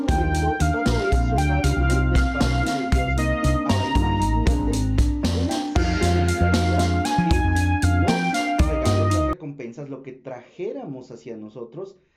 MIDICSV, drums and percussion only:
0, 0, Header, 1, 2, 480
1, 0, Start_track
1, 0, Tempo, 515907
1, 72, Time_signature, 11, 3, 24, 8
1, 8682, End_track
2, 0, Start_track
2, 0, Title_t, "Drums"
2, 80, Note_on_c, 9, 36, 100
2, 80, Note_on_c, 9, 42, 70
2, 173, Note_off_c, 9, 36, 0
2, 173, Note_off_c, 9, 42, 0
2, 320, Note_on_c, 9, 42, 56
2, 413, Note_off_c, 9, 42, 0
2, 558, Note_on_c, 9, 42, 52
2, 651, Note_off_c, 9, 42, 0
2, 797, Note_on_c, 9, 38, 91
2, 797, Note_on_c, 9, 42, 66
2, 890, Note_off_c, 9, 38, 0
2, 890, Note_off_c, 9, 42, 0
2, 1042, Note_on_c, 9, 36, 65
2, 1044, Note_on_c, 9, 42, 54
2, 1135, Note_off_c, 9, 36, 0
2, 1137, Note_off_c, 9, 42, 0
2, 1285, Note_on_c, 9, 42, 51
2, 1378, Note_off_c, 9, 42, 0
2, 1523, Note_on_c, 9, 42, 73
2, 1616, Note_off_c, 9, 42, 0
2, 1764, Note_on_c, 9, 42, 60
2, 1857, Note_off_c, 9, 42, 0
2, 2002, Note_on_c, 9, 36, 67
2, 2005, Note_on_c, 9, 38, 33
2, 2005, Note_on_c, 9, 42, 62
2, 2095, Note_off_c, 9, 36, 0
2, 2099, Note_off_c, 9, 38, 0
2, 2099, Note_off_c, 9, 42, 0
2, 2238, Note_on_c, 9, 38, 100
2, 2238, Note_on_c, 9, 42, 78
2, 2331, Note_off_c, 9, 38, 0
2, 2331, Note_off_c, 9, 42, 0
2, 2477, Note_on_c, 9, 38, 32
2, 2477, Note_on_c, 9, 42, 56
2, 2570, Note_off_c, 9, 38, 0
2, 2570, Note_off_c, 9, 42, 0
2, 2717, Note_on_c, 9, 42, 75
2, 2718, Note_on_c, 9, 36, 95
2, 2810, Note_off_c, 9, 42, 0
2, 2811, Note_off_c, 9, 36, 0
2, 2953, Note_on_c, 9, 42, 57
2, 3046, Note_off_c, 9, 42, 0
2, 3199, Note_on_c, 9, 42, 51
2, 3292, Note_off_c, 9, 42, 0
2, 3437, Note_on_c, 9, 38, 91
2, 3437, Note_on_c, 9, 42, 68
2, 3530, Note_off_c, 9, 38, 0
2, 3530, Note_off_c, 9, 42, 0
2, 3677, Note_on_c, 9, 36, 68
2, 3678, Note_on_c, 9, 42, 50
2, 3770, Note_off_c, 9, 36, 0
2, 3771, Note_off_c, 9, 42, 0
2, 3921, Note_on_c, 9, 42, 47
2, 4014, Note_off_c, 9, 42, 0
2, 4157, Note_on_c, 9, 36, 93
2, 4157, Note_on_c, 9, 42, 72
2, 4250, Note_off_c, 9, 36, 0
2, 4250, Note_off_c, 9, 42, 0
2, 4402, Note_on_c, 9, 42, 55
2, 4495, Note_off_c, 9, 42, 0
2, 4637, Note_on_c, 9, 36, 67
2, 4637, Note_on_c, 9, 42, 57
2, 4730, Note_off_c, 9, 36, 0
2, 4730, Note_off_c, 9, 42, 0
2, 4880, Note_on_c, 9, 38, 95
2, 4880, Note_on_c, 9, 42, 70
2, 4973, Note_off_c, 9, 38, 0
2, 4973, Note_off_c, 9, 42, 0
2, 5123, Note_on_c, 9, 38, 29
2, 5123, Note_on_c, 9, 42, 57
2, 5216, Note_off_c, 9, 38, 0
2, 5216, Note_off_c, 9, 42, 0
2, 5358, Note_on_c, 9, 36, 101
2, 5361, Note_on_c, 9, 49, 92
2, 5451, Note_off_c, 9, 36, 0
2, 5454, Note_off_c, 9, 49, 0
2, 5604, Note_on_c, 9, 38, 33
2, 5604, Note_on_c, 9, 42, 65
2, 5697, Note_off_c, 9, 38, 0
2, 5697, Note_off_c, 9, 42, 0
2, 5845, Note_on_c, 9, 42, 60
2, 5938, Note_off_c, 9, 42, 0
2, 6082, Note_on_c, 9, 38, 90
2, 6082, Note_on_c, 9, 42, 76
2, 6175, Note_off_c, 9, 38, 0
2, 6175, Note_off_c, 9, 42, 0
2, 6318, Note_on_c, 9, 38, 31
2, 6318, Note_on_c, 9, 42, 55
2, 6411, Note_off_c, 9, 38, 0
2, 6411, Note_off_c, 9, 42, 0
2, 6558, Note_on_c, 9, 38, 31
2, 6558, Note_on_c, 9, 42, 57
2, 6651, Note_off_c, 9, 38, 0
2, 6651, Note_off_c, 9, 42, 0
2, 6799, Note_on_c, 9, 36, 106
2, 6800, Note_on_c, 9, 42, 81
2, 6892, Note_off_c, 9, 36, 0
2, 6894, Note_off_c, 9, 42, 0
2, 7036, Note_on_c, 9, 42, 59
2, 7129, Note_off_c, 9, 42, 0
2, 7276, Note_on_c, 9, 42, 59
2, 7369, Note_off_c, 9, 42, 0
2, 7517, Note_on_c, 9, 38, 97
2, 7517, Note_on_c, 9, 42, 72
2, 7610, Note_off_c, 9, 38, 0
2, 7610, Note_off_c, 9, 42, 0
2, 7760, Note_on_c, 9, 38, 32
2, 7760, Note_on_c, 9, 42, 57
2, 7853, Note_off_c, 9, 38, 0
2, 7853, Note_off_c, 9, 42, 0
2, 7991, Note_on_c, 9, 42, 70
2, 7997, Note_on_c, 9, 36, 106
2, 8084, Note_off_c, 9, 42, 0
2, 8090, Note_off_c, 9, 36, 0
2, 8236, Note_on_c, 9, 38, 34
2, 8236, Note_on_c, 9, 42, 59
2, 8329, Note_off_c, 9, 38, 0
2, 8329, Note_off_c, 9, 42, 0
2, 8476, Note_on_c, 9, 42, 55
2, 8569, Note_off_c, 9, 42, 0
2, 8682, End_track
0, 0, End_of_file